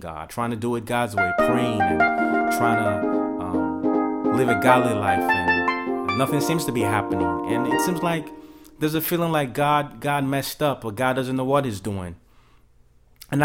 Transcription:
1.18 1.39 F5 medium
1.38 1.45 A#3 medium
1.38 1.46 D#4 medium
1.38 1.46 G4 medium
1.38 1.81 D#5 medium
1.48 1.73 A#3 medium
1.48 1.74 D#4 medium
1.48 1.74 G4 medium
1.80 2.01 G5 medium
1.89 2.08 A#3 medium
1.89 2.08 D#4 medium
1.89 2.09 G4 medium
2.00 2.07 F5 medium
2.08 2.16 F5 medium
2.18 2.26 A#3 medium
2.18 2.27 D#4 medium
2.18 2.27 F4 medium
2.18 2.24 F5 medium
2.25 2.32 F5 medium
2.31 2.49 A#3 medium
2.31 2.50 D#4 medium
2.31 2.50 G4 medium
2.31 2.40 F5 medium
2.41 2.46 F5 soft
2.48 2.55 F5 medium
2.57 2.82 A#3 medium
2.57 2.82 D#4 medium
2.57 2.63 F5 soft
2.62 2.82 G4 medium
2.62 2.70 F5 medium
2.73 2.78 F5 medium
2.86 3.41 D#5 medium
3.02 3.08 C4 medium
3.02 3.09 D#4 medium
3.02 3.09 G#4 medium
3.13 3.37 C4 medium
3.13 3.37 D#4 medium
3.13 3.38 G#4 medium
3.53 3.72 C4 medium
3.53 3.72 D#4 medium
3.53 3.72 A#4 medium
3.83 3.90 C4 medium
3.83 3.90 D#4 medium
3.83 3.91 G#4 medium
3.94 4.12 C4 medium
3.94 4.13 D#4 medium
3.94 4.13 G#4 medium
4.24 4.45 C4 medium
4.24 4.45 D#4 medium
4.24 4.45 G#4 medium
4.48 4.66 F5 medium
4.66 4.72 C4 medium
4.66 4.72 F4 medium
4.66 4.72 A4 medium
4.66 5.09 D#5 medium
4.75 5.00 C4 medium
4.75 5.01 F4 medium
4.75 5.01 A4 medium
5.08 5.26 G5 medium
5.17 5.35 C4 medium
5.17 5.35 F4 medium
5.17 5.36 A4 medium
5.29 5.47 A5 medium
5.46 5.53 C4 medium
5.46 5.53 F4 medium
5.46 5.53 A4 medium
5.46 5.68 A5 medium
5.56 5.75 C4 medium
5.56 5.75 F4 medium
5.56 5.76 A4 medium
5.68 6.06 C6 medium
5.87 6.08 C4 medium
5.87 6.08 F4 medium
5.87 6.08 G4 medium
6.09 7.27 D6 medium
6.28 6.35 D4 medium
6.28 6.35 F4 medium
6.28 6.35 A#4 medium
6.39 6.63 D4 medium
6.39 6.64 F4 medium
6.39 6.64 A#4 medium
6.79 6.98 D4 medium
6.79 6.99 F4 medium
6.79 6.99 A#4 medium
7.10 7.17 D4 medium
7.10 7.17 F4 medium
7.10 7.17 A#4 medium
7.20 7.39 D4 medium
7.20 7.39 F4 medium
7.20 7.39 A#4 medium
7.50 7.71 D4 medium
7.50 7.71 F4 medium
7.50 7.72 A#4 medium
7.68 10.83 D#4 medium
7.68 10.86 G4 medium
7.68 10.86 A#5 medium
7.75 10.89 A#4 medium

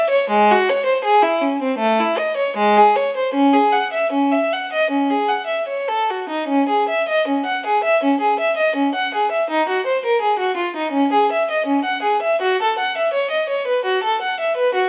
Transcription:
0.10 0.29 C#5 medium
0.30 0.49 G#3 medium
0.51 0.69 F#4 medium
0.69 0.88 C#5 medium
0.86 1.05 C5 medium
1.04 1.23 G#4 medium
1.22 1.42 E4 medium
1.41 1.61 C#4 soft
1.62 1.80 C4 medium
1.78 1.97 A3 medium
2.00 2.18 E4 medium
2.18 2.36 D#5 soft
2.37 2.55 C#5 soft
2.57 2.74 G#3 medium
2.77 2.95 G#4 soft
2.96 3.14 C#5 medium
3.17 3.34 C5 soft
3.34 3.52 C#4 medium
3.53 3.72 G#4 medium
3.73 3.92 F#5 soft
3.93 4.11 E5 soft
4.12 4.31 C#4 soft
4.32 4.51 E5 soft
4.53 4.71 F#5 soft
4.73 4.90 D#5 soft
4.90 5.09 C#4 soft
5.10 5.29 G#4 soft
5.28 5.48 F#5 soft
5.46 5.66 E5 soft
5.68 5.87 C#5 soft
5.88 6.08 A4 soft
6.10 6.29 F#4 soft
6.29 6.48 D#4 soft
6.47 6.67 C#4 medium
6.69 6.87 G#4 soft
6.89 7.07 E5 soft
7.09 7.26 D#5 medium
7.28 7.45 C#4 soft
7.46 7.63 F#5 soft
7.66 7.82 G#4 soft
7.84 8.00 E5 soft
8.03 8.19 C#4 medium
8.20 8.37 G#4 soft
8.40 8.56 E5 soft
8.57 8.74 D#5 soft
8.76 8.92 C#4 soft
8.95 9.11 F#5 soft
9.14 9.30 G#4 soft
9.31 9.47 E5 soft
9.50 9.66 D#4 medium
9.69 9.84 F#4 soft
9.86 10.02 C5 medium
10.05 10.21 A#4 soft
10.22 10.38 G#4 soft
10.39 10.56 F#4 soft
10.57 10.74 F4 soft
10.76 10.93 D#4 soft
10.91 11.09 C#4 medium
11.13 11.29 G#4 medium
11.32 11.48 E5 soft
11.51 11.66 D#5 soft
11.66 11.83 C#4 soft
11.85 12.02 F#5 soft
12.02 12.21 G#4 soft
12.22 12.40 E5 soft
12.42 12.59 F#4 medium
12.62 12.79 A4 soft
12.79 12.96 F#5 medium
12.97 13.14 E5 soft
13.13 13.31 C#5 medium
13.31 13.49 D#5 soft
13.49 13.67 C#5 medium
13.67 13.85 B4 soft
13.85 14.03 F#4 medium
14.03 14.21 A4 soft
14.22 14.40 F#5 soft
14.40 14.58 E5 soft
14.57 14.75 B4 medium
14.74 14.88 F#4 medium

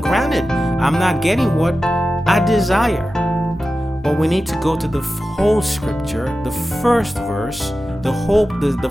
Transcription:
0.05 0.43 C2 loud
0.05 0.73 C3 medium
0.05 0.12 D4 medium
0.05 0.40 G4 medium
0.05 0.40 C5 loud
0.05 0.40 G5 loud
0.10 0.43 E4 loud
0.49 0.74 A#1 medium
0.49 0.85 E4 medium
0.49 0.84 G4 medium
0.49 0.84 C5 medium
0.49 0.84 G5 loud
0.78 0.92 A1 medium
0.94 1.32 G1 medium
0.94 1.29 E4 medium
0.94 1.29 G4 medium
0.94 1.29 C5 medium
0.94 1.29 G5 medium
1.38 1.61 D#1 loud
1.38 1.73 E4 medium
1.38 1.73 G4 medium
1.38 1.73 C5 medium
1.38 1.73 D5 medium
1.66 1.80 E1 medium
1.82 2.26 F1 medium
1.82 2.17 F4 loud
1.82 2.17 A4 loud
1.82 2.17 C5 medium
1.82 2.17 A5 loud
2.26 2.50 A1 medium
2.26 2.61 F4 medium
2.26 2.61 A4 medium
2.26 2.61 C5 medium
2.26 2.61 F5 loud
2.54 2.70 A#1 medium
2.70 2.94 C2 medium
2.70 3.05 F4 medium
2.70 3.06 A4 medium
2.70 3.06 C5 medium
2.70 3.06 E5 medium
2.98 3.12 G1 medium
3.15 3.53 A1 medium
3.15 3.50 F4 medium
3.15 3.50 A4 medium
3.15 3.50 C5 medium
3.15 3.50 A5 medium
3.59 3.97 C2 medium
3.59 4.28 C3 medium
3.59 3.95 E4 medium
3.59 3.95 G4 medium
3.59 3.95 C5 medium
3.59 3.67 F5 medium
3.66 3.98 G5 medium
4.04 4.32 E2 medium
4.04 4.39 E4 medium
4.04 4.39 G4 medium
4.04 4.39 C5 medium
4.04 4.39 G5 medium
4.32 4.46 D2 medium
4.48 4.72 C2 medium
4.48 4.84 E4 medium
4.48 4.84 G4 medium
4.48 4.84 C5 medium
4.48 4.55 G#5 medium
4.54 4.86 A5 medium
4.77 4.91 A#1 medium
4.93 5.31 A1 medium
4.93 5.20 C6 soft
4.93 5.20 E6 medium
5.21 5.64 A5 medium
5.21 5.63 C6 medium
5.38 5.76 D2 medium
5.38 6.07 D3 medium
5.38 5.73 D4 medium
5.38 5.73 A4 medium
5.38 5.73 C5 medium
5.38 5.73 F#5 medium
5.82 6.06 C2 medium
5.82 6.17 D4 medium
5.82 6.18 A4 medium
5.82 6.18 C5 medium
5.82 5.89 D5 medium
5.88 6.20 E5 medium
6.10 6.25 D2 medium
6.26 6.51 C2 medium
6.26 6.62 D4 medium
6.26 6.62 A4 medium
6.26 6.62 C5 medium
6.26 6.62 A5 medium
6.55 6.69 E2 medium
6.71 6.95 F1 medium
6.71 7.06 D4 medium
6.71 7.07 A4 medium
6.71 7.07 C5 medium
6.71 7.07 F#5 medium
6.99 7.14 F#1 medium
7.15 7.54 G1 medium
7.15 7.85 G2 medium
7.15 7.51 D4 medium
7.15 7.51 G4 medium
7.15 7.51 B4 medium
7.15 7.51 F5 medium
7.60 7.85 C2 medium
7.60 7.96 D4 medium
7.60 7.96 G4 medium
7.60 7.96 B4 medium
7.60 7.96 E5 medium
7.88 8.03 B1 medium
8.05 8.29 A1 medium
8.05 8.40 D4 medium
8.05 8.41 G4 medium
8.05 8.12 A4 medium
8.05 8.41 G5 medium
8.11 8.43 B4 medium
8.33 8.48 B1 medium
8.50 8.74 A#1 medium
8.50 8.77 B5 soft
8.50 8.77 D6 medium
8.78 8.89 B1 medium
8.78 8.89 G5 medium
8.78 8.89 B5 medium

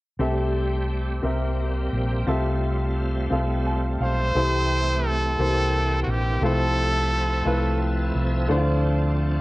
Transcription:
0.19 1.19 C2 medium
0.19 1.20 C3 soft
0.19 4.31 G3 soft
0.19 1.23 A3 soft
0.19 1.07 C4 medium
0.19 4.31 C4 soft
0.19 1.07 G4 medium
0.19 2.26 G4 soft
0.19 1.07 A4 medium
0.19 1.08 E5 medium
1.22 1.89 C2 medium
1.22 2.23 C3 soft
1.22 2.27 A#3 soft
1.22 2.10 C4 medium
1.22 2.11 G4 soft
1.22 2.11 A#4 soft
1.22 2.11 E5 medium
1.93 2.25 A#1 medium
2.27 3.27 C2 medium
2.27 3.27 C3 medium
2.27 4.33 A3 soft
2.27 3.14 C4 medium
2.27 3.15 F4 medium
2.27 4.33 F4 medium
2.27 3.15 A4 medium
2.27 3.16 E5 medium
3.30 3.97 C2 medium
3.30 4.18 C4 medium
3.30 4.19 F4 soft
3.30 4.19 A4 soft
3.30 4.00 F5 medium
3.66 3.98 A5 medium
4.00 4.32 B1 medium
4.00 5.08 C5 medium
4.00 4.33 F5 medium
4.35 5.35 C2 medium
4.35 5.35 C3 soft
4.35 6.41 E3 medium
4.35 5.22 A3 medium
4.35 5.39 A3 soft
4.35 9.41 C4 soft
4.35 5.23 E4 medium
4.35 5.23 G4 medium
4.35 6.41 G4 medium
4.35 5.23 C5 medium
5.07 6.02 A4 medium
5.38 6.04 C2 medium
5.38 6.39 C3 soft
5.38 6.26 A#3 medium
5.38 6.42 A#3 soft
5.38 6.26 E4 soft
5.38 6.26 G4 soft
5.38 6.27 C5 medium
6.03 6.12 F#4 medium
6.07 6.40 A#1 medium
6.07 6.44 G4 medium
6.41 7.42 C2 medium
6.41 7.43 C3 medium
6.41 9.41 F3 soft
6.41 7.30 A3 medium
6.41 7.30 E4 medium
6.41 7.30 F4 medium
6.41 9.41 A4 medium
6.41 7.78 A4 medium
6.41 7.31 C5 medium
6.41 8.49 E5 soft
7.45 8.11 C2 medium
7.45 8.33 A3 medium
7.45 8.33 E4 medium
7.45 8.34 F4 medium
7.45 8.34 B4 medium
8.15 8.47 C2 medium
8.48 9.41 D2 medium
8.48 9.41 D3 medium
8.48 9.37 A3 medium
8.48 9.37 D4 medium
8.48 9.41 D4 medium
8.48 8.57 E4 medium
8.48 9.38 C5 medium
8.57 9.41 F4 medium

